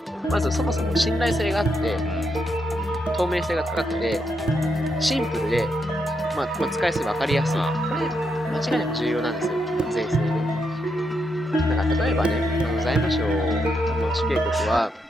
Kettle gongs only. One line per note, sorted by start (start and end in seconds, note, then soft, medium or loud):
0.24 2.32 D#4 medium
0.29 4.46 D#2 medium
0.96 1.04 E4 soft
2.37 2.45 E4 soft
3.07 5.15 D#5 medium
3.77 3.85 E4 soft
4.48 6.56 D#3 medium
5.19 5.27 E4 soft
5.90 7.98 D#5 medium
6.61 6.69 E4 soft
7.32 9.39 D#3 medium
8.02 8.10 E4 soft
8.71 10.79 D#4 medium
9.42 9.50 E4 soft
10.12 12.20 D#3 medium
10.83 10.91 E4 soft
11.54 13.62 D#4 medium
11.59 14.79 D#2 medium
12.25 12.33 E4 soft
13.66 13.74 E4 soft
14.36 14.79 D#5 medium